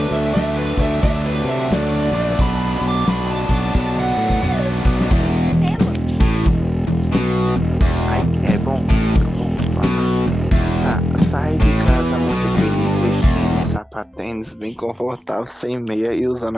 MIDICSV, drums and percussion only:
0, 0, Header, 1, 2, 480
1, 0, Start_track
1, 0, Key_signature, 1, "minor"
1, 0, Tempo, 677201
1, 1696, Time_signature, 4, 2, 24, 8
1, 9772, End_track
2, 0, Start_track
2, 0, Title_t, "Drums"
2, 71, Note_on_c, 9, 46, 40
2, 142, Note_off_c, 9, 46, 0
2, 247, Note_on_c, 9, 46, 61
2, 259, Note_on_c, 9, 38, 97
2, 318, Note_off_c, 9, 46, 0
2, 330, Note_off_c, 9, 38, 0
2, 548, Note_on_c, 9, 36, 68
2, 549, Note_on_c, 9, 46, 44
2, 619, Note_off_c, 9, 36, 0
2, 620, Note_off_c, 9, 46, 0
2, 731, Note_on_c, 9, 36, 107
2, 734, Note_on_c, 9, 46, 62
2, 802, Note_off_c, 9, 36, 0
2, 804, Note_off_c, 9, 46, 0
2, 1034, Note_on_c, 9, 46, 48
2, 1105, Note_off_c, 9, 46, 0
2, 1210, Note_on_c, 9, 46, 61
2, 1223, Note_on_c, 9, 38, 105
2, 1281, Note_off_c, 9, 46, 0
2, 1293, Note_off_c, 9, 38, 0
2, 1510, Note_on_c, 9, 46, 49
2, 1581, Note_off_c, 9, 46, 0
2, 1692, Note_on_c, 9, 46, 64
2, 1693, Note_on_c, 9, 36, 97
2, 1763, Note_off_c, 9, 46, 0
2, 1764, Note_off_c, 9, 36, 0
2, 1988, Note_on_c, 9, 46, 44
2, 2059, Note_off_c, 9, 46, 0
2, 2168, Note_on_c, 9, 46, 69
2, 2180, Note_on_c, 9, 38, 100
2, 2239, Note_off_c, 9, 46, 0
2, 2251, Note_off_c, 9, 38, 0
2, 2470, Note_on_c, 9, 46, 47
2, 2474, Note_on_c, 9, 36, 69
2, 2541, Note_off_c, 9, 46, 0
2, 2545, Note_off_c, 9, 36, 0
2, 2579, Note_on_c, 9, 38, 27
2, 2650, Note_off_c, 9, 38, 0
2, 2657, Note_on_c, 9, 36, 112
2, 2728, Note_off_c, 9, 36, 0
2, 2808, Note_on_c, 9, 48, 43
2, 2879, Note_off_c, 9, 48, 0
2, 3047, Note_on_c, 9, 36, 58
2, 3118, Note_off_c, 9, 36, 0
2, 3140, Note_on_c, 9, 45, 73
2, 3210, Note_off_c, 9, 45, 0
2, 3439, Note_on_c, 9, 36, 88
2, 3510, Note_off_c, 9, 36, 0
2, 3549, Note_on_c, 9, 38, 76
2, 3619, Note_off_c, 9, 38, 0
2, 3621, Note_on_c, 9, 49, 100
2, 3622, Note_on_c, 9, 36, 107
2, 3692, Note_off_c, 9, 49, 0
2, 3693, Note_off_c, 9, 36, 0
2, 3924, Note_on_c, 9, 46, 49
2, 3995, Note_off_c, 9, 46, 0
2, 4104, Note_on_c, 9, 46, 69
2, 4116, Note_on_c, 9, 38, 111
2, 4175, Note_off_c, 9, 46, 0
2, 4187, Note_off_c, 9, 38, 0
2, 4399, Note_on_c, 9, 36, 106
2, 4401, Note_on_c, 9, 46, 48
2, 4469, Note_off_c, 9, 36, 0
2, 4472, Note_off_c, 9, 46, 0
2, 4579, Note_on_c, 9, 36, 97
2, 4580, Note_on_c, 9, 46, 77
2, 4650, Note_off_c, 9, 36, 0
2, 4651, Note_off_c, 9, 46, 0
2, 4877, Note_on_c, 9, 46, 54
2, 4948, Note_off_c, 9, 46, 0
2, 4979, Note_on_c, 9, 38, 32
2, 5050, Note_off_c, 9, 38, 0
2, 5054, Note_on_c, 9, 46, 69
2, 5066, Note_on_c, 9, 38, 106
2, 5125, Note_off_c, 9, 46, 0
2, 5137, Note_off_c, 9, 38, 0
2, 5356, Note_on_c, 9, 46, 55
2, 5427, Note_off_c, 9, 46, 0
2, 5530, Note_on_c, 9, 46, 80
2, 5534, Note_on_c, 9, 36, 102
2, 5601, Note_off_c, 9, 46, 0
2, 5605, Note_off_c, 9, 36, 0
2, 5828, Note_on_c, 9, 46, 57
2, 5899, Note_off_c, 9, 46, 0
2, 6005, Note_on_c, 9, 46, 87
2, 6017, Note_on_c, 9, 38, 102
2, 6076, Note_off_c, 9, 46, 0
2, 6088, Note_off_c, 9, 38, 0
2, 6310, Note_on_c, 9, 36, 94
2, 6311, Note_on_c, 9, 46, 56
2, 6381, Note_off_c, 9, 36, 0
2, 6382, Note_off_c, 9, 46, 0
2, 6487, Note_on_c, 9, 46, 83
2, 6490, Note_on_c, 9, 36, 94
2, 6558, Note_off_c, 9, 46, 0
2, 6561, Note_off_c, 9, 36, 0
2, 6788, Note_on_c, 9, 46, 60
2, 6859, Note_off_c, 9, 46, 0
2, 6891, Note_on_c, 9, 38, 29
2, 6962, Note_off_c, 9, 38, 0
2, 6962, Note_on_c, 9, 46, 73
2, 6974, Note_on_c, 9, 38, 99
2, 7032, Note_off_c, 9, 46, 0
2, 7044, Note_off_c, 9, 38, 0
2, 7266, Note_on_c, 9, 46, 59
2, 7337, Note_off_c, 9, 46, 0
2, 7450, Note_on_c, 9, 46, 73
2, 7452, Note_on_c, 9, 36, 102
2, 7520, Note_off_c, 9, 46, 0
2, 7523, Note_off_c, 9, 36, 0
2, 7619, Note_on_c, 9, 38, 28
2, 7689, Note_off_c, 9, 38, 0
2, 7753, Note_on_c, 9, 46, 49
2, 7824, Note_off_c, 9, 46, 0
2, 7938, Note_on_c, 9, 46, 72
2, 7950, Note_on_c, 9, 38, 114
2, 8009, Note_off_c, 9, 46, 0
2, 8021, Note_off_c, 9, 38, 0
2, 8236, Note_on_c, 9, 36, 102
2, 8239, Note_on_c, 9, 46, 56
2, 8307, Note_off_c, 9, 36, 0
2, 8310, Note_off_c, 9, 46, 0
2, 8420, Note_on_c, 9, 36, 104
2, 8425, Note_on_c, 9, 46, 76
2, 8491, Note_off_c, 9, 36, 0
2, 8496, Note_off_c, 9, 46, 0
2, 8724, Note_on_c, 9, 46, 55
2, 8795, Note_off_c, 9, 46, 0
2, 8906, Note_on_c, 9, 46, 78
2, 8918, Note_on_c, 9, 38, 99
2, 8977, Note_off_c, 9, 46, 0
2, 8989, Note_off_c, 9, 38, 0
2, 9206, Note_on_c, 9, 46, 54
2, 9277, Note_off_c, 9, 46, 0
2, 9383, Note_on_c, 9, 36, 99
2, 9388, Note_on_c, 9, 46, 81
2, 9454, Note_off_c, 9, 36, 0
2, 9458, Note_off_c, 9, 46, 0
2, 9688, Note_on_c, 9, 46, 52
2, 9759, Note_off_c, 9, 46, 0
2, 9772, End_track
0, 0, End_of_file